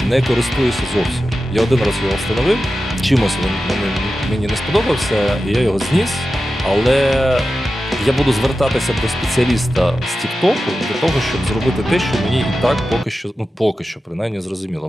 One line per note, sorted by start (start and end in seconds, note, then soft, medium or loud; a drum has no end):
0.00 0.25 E1 medium
0.00 0.21 E2 medium
0.00 0.22 B2 medium
0.00 kick medium
0.00 open hi-hat soft
0.26 0.51 A#1 medium
0.26 0.52 A#2 medium
0.26 0.52 F3 medium
0.26 0.52 A#3 loud
0.26 kick loud
0.52 0.77 E1 medium
0.52 0.78 E2 medium
0.52 0.78 B2 medium
0.52 0.79 E3 medium
0.52 kick loud
0.52 open hi-hat medium
0.79 1.04 F1 medium
0.79 1.04 F2 medium
0.79 1.05 C3 loud
0.79 1.05 F3 loud
0.79 kick medium
1.05 1.30 E1 medium
1.05 1.28 E2 medium
1.05 1.28 B2 medium
1.05 kick medium
1.05 open hi-hat medium
1.32 1.56 E1 medium
1.32 1.54 E2 medium
1.32 1.54 B2 medium
1.32 kick medium
1.57 1.82 E1 medium
1.57 1.81 E2 medium
1.57 1.81 B2 medium
1.57 snare loud
1.57 open hi-hat medium
1.85 2.09 G1 medium
1.85 2.11 G2 medium
1.85 2.11 D3 medium
1.85 2.12 G3 medium
1.85 kick loud
2.11 2.36 E1 medium
2.11 2.37 E2 medium
2.11 2.37 B2 loud
2.11 2.38 E3 loud
2.11 kick medium
2.11 open hi-hat soft
2.37 2.62 G1 medium
2.37 2.64 G2 medium
2.37 2.64 D3 medium
2.37 2.65 G3 medium
2.37 kick medium
2.64 2.88 B0 medium
2.64 2.90 B1 medium
2.64 2.90 F#2 medium
2.64 2.91 B2 loud
2.64 kick loud
2.64 open hi-hat medium
2.90 3.15 B0 medium
2.90 3.12 B1 medium
2.90 3.12 F#2 medium
2.90 kick medium
3.16 3.41 G1 medium
3.16 3.43 G2 medium
3.16 3.43 D3 medium
3.16 3.43 G3 medium
3.16 kick loud
3.16 open hi-hat medium
3.43 3.67 E1 medium
3.43 3.70 E2 medium
3.43 3.70 B2 medium
3.43 3.70 E3 medium
3.43 kick loud
3.68 3.93 B0 medium
3.68 3.96 B1 medium
3.68 3.96 F#2 medium
3.68 3.96 B2 medium
3.68 snare loud
3.68 open hi-hat soft
3.96 4.21 D1 medium
3.96 4.22 D2 medium
3.96 4.22 A2 medium
3.96 4.23 D3 loud
3.96 kick medium
4.23 4.47 B0 medium
4.23 4.44 B1 medium
4.23 4.44 F#2 medium
4.23 kick medium
4.23 open hi-hat soft
4.49 4.74 F1 medium
4.49 4.75 F2 medium
4.49 4.75 C3 medium
4.49 4.75 F3 loud
4.49 kick loud
4.75 5.00 B0 medium
4.75 5.01 B1 medium
4.75 5.01 F#2 medium
4.75 5.01 B2 medium
4.75 kick loud
4.75 open hi-hat medium
5.02 5.26 C1 medium
5.02 5.28 C2 medium
5.02 5.28 G2 medium
5.02 5.28 C3 medium
5.02 kick loud
5.28 5.52 B0 medium
5.28 5.50 B1 medium
5.28 5.50 F#2 medium
5.28 kick medium
5.28 open hi-hat medium
5.54 5.79 B0 medium
5.54 5.76 B1 medium
5.54 5.76 F#2 medium
5.54 kick medium
5.80 6.29 F1 medium
5.80 6.32 F2 medium
5.80 6.33 C3 loud
5.80 6.33 F3 medium
5.80 snare loud
5.80 open hi-hat medium
6.33 6.58 D1 medium
6.33 6.59 D2 loud
6.33 6.59 A2 loud
6.33 6.59 D3 loud
6.33 kick medium
6.33 open hi-hat medium
6.59 6.84 F1 medium
6.59 6.85 F2 medium
6.59 6.85 C3 loud
6.59 6.86 F3 loud
6.59 kick loud
6.86 7.10 E1 medium
6.86 7.12 E2 medium
6.86 7.12 B2 loud
6.86 7.12 E3 loud
6.86 kick loud
6.86 open hi-hat medium
7.13 7.37 E1 medium
7.13 7.34 E2 medium
7.13 7.34 B2 medium
7.13 kick medium
7.39 7.63 C2 medium
7.39 7.65 C3 medium
7.39 7.65 G3 medium
7.39 7.66 C4 medium
7.39 kick loud
7.39 open hi-hat medium
7.65 7.90 A1 medium
7.65 7.90 A2 medium
7.65 7.91 E3 medium
7.65 7.91 A3 loud
7.65 kick loud
7.91 8.16 E1 medium
7.91 8.17 E2 medium
7.91 8.17 B2 medium
7.91 8.17 E3 medium
7.91 snare loud
7.91 open hi-hat medium
8.18 8.42 G1 medium
8.18 8.44 G2 medium
8.18 8.44 D3 loud
8.18 8.44 G3 loud
8.18 kick loud
8.44 8.69 E1 medium
8.44 8.65 E2 medium
8.44 8.65 B2 medium
8.44 kick medium
8.44 open hi-hat soft
8.70 8.95 A#1 medium
8.70 8.96 A#2 medium
8.70 8.96 F3 medium
8.70 8.96 A#3 loud
8.70 kick loud
8.97 9.22 E1 medium
8.97 9.22 E2 medium
8.97 9.23 B2 loud
8.97 9.22 E3 loud
8.97 kick loud
8.97 open hi-hat medium
9.23 9.48 F1 medium
9.23 9.47 F2 medium
9.23 9.48 C3 medium
9.23 9.48 F3 loud
9.23 kick loud
9.48 9.74 E1 medium
9.48 9.70 E2 medium
9.48 9.70 B2 medium
9.48 kick medium
9.48 open hi-hat soft
9.75 10.00 E1 medium
9.75 9.97 E2 medium
9.75 9.97 B2 medium
9.75 kick medium
10.02 10.54 A#2 medium
10.02 10.54 F3 loud
10.02 10.54 A#3 loud
10.54 10.80 G2 medium
10.54 10.80 D3 loud
10.54 10.81 G3 medium
10.54 snare medium
10.68 snare medium
10.81 11.07 A#2 medium
10.81 11.07 F3 medium
10.81 11.08 A#3 loud
10.81 snare medium
10.94 snare medium
11.07 11.33 B0 medium
11.07 11.32 B1 medium
11.07 11.32 F#2 medium
11.07 11.33 B2 medium
11.07 kick loud
11.07 crash loud
11.07 crash medium
11.34 11.60 B0 medium
11.34 11.46 B1 medium
11.34 11.45 F#2 medium
11.34 11.60 B2 medium
11.46 11.60 B1 medium
11.46 11.60 F#2 medium
11.46 kick medium
11.60 11.86 D1 medium
11.60 11.84 B1 medium
11.60 11.85 F#2 medium
11.60 11.87 B2 loud
11.60 crash medium
11.86 12.12 B1 medium
11.86 12.01 B1 medium
11.86 12.01 F#2 medium
11.86 12.12 B2 medium
11.86 12.12 A4 loud
12.02 12.14 B1 medium
12.02 12.14 F#2 medium
12.12 12.38 B0 medium
12.12 12.37 B1 medium
12.12 12.39 B2 medium
12.12 12.25 D5 loud
12.12 snare loud
12.12 crash medium
12.16 12.38 B1 medium
12.16 12.38 F#2 medium
12.25 12.64 E5 medium
12.40 12.65 A1 loud
12.40 12.51 B1 medium
12.40 12.52 F#2 loud
12.40 12.65 B2 loud
12.53 12.65 B1 medium
12.53 12.65 F#2 medium
12.65 12.91 B0 medium
12.65 12.89 B1 medium
12.65 12.89 F#2 medium
12.65 12.90 B2 medium
12.65 13.03 B4 medium
12.65 crash medium
12.78 kick medium
12.91 13.03 B0 medium
12.91 13.03 B1 medium
12.91 13.03 F#2 medium
12.91 13.03 B2 medium
12.91 kick medium